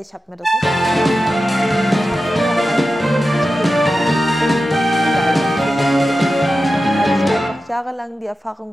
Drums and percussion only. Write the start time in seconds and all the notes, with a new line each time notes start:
0.63 kick, open hi-hat
0.85 open hi-hat
0.95 snare
1.05 snare, open hi-hat
1.26 kick, open hi-hat
1.48 open hi-hat
1.71 kick, open hi-hat
1.92 snare, open hi-hat
2.14 kick, open hi-hat
2.36 kick, open hi-hat
2.57 open hi-hat
2.68 snare
2.78 snare, open hi-hat
3.00 kick, open hi-hat
3.22 open hi-hat
3.43 kick, open hi-hat
3.64 snare, open hi-hat
3.85 kick, snare, open hi-hat
4.07 kick, open hi-hat
4.28 open hi-hat
4.49 snare, open hi-hat
4.71 kick, open hi-hat
4.93 open hi-hat
5.14 kick, open hi-hat
5.35 snare, open hi-hat
5.57 kick, open hi-hat
5.79 open hi-hat
6.00 open hi-hat
6.21 snare, open hi-hat
6.42 kick, open hi-hat
6.64 snare
6.74 high tom
6.95 mid tom
7.06 kick
7.27 kick, crash